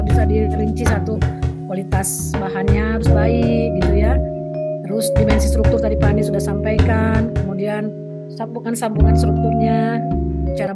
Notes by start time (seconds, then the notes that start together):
Already playing: F#5
0.06 D#2 D#3 C#4, cajon bass
0.12 F#4 F#5
0.49 cajon slap
0.85 F2, cajon slap
1.22 cajon bass
1.43 cajon bass
1.58 cajon slap
1.92 cajon bass
2.19 D#2
2.33 A#4, cajon slap
2.68 C#2, cajon bass
3.02 D#3 C#4
3.06 D#2 F4 C#5, cajon bass
3.11 F#4 F5
3.39 D5 D#5, cajon bass
3.81 C#2, cajon slap
4.18 cajon slap
4.54 D#5, cajon slap
4.92 C#5, cajon slap
5.16 D#2, cajon bass
5.29 C#2, cajon slap
5.64 C#2 C#5, cajon bass
5.99 D#3 C#4, cajon bass
6.03 D#2 F#4 D#5
6.07 G#4
6.28 cajon slap
6.42 cajon slap
6.77 F2, cajon slap
7.15 cajon bass
7.36 cajon bass
8.95 D#3 C#4
9.00 D#2 F#4
9.04 F5
9.36 F5
10.11 C#2
10.47 C#5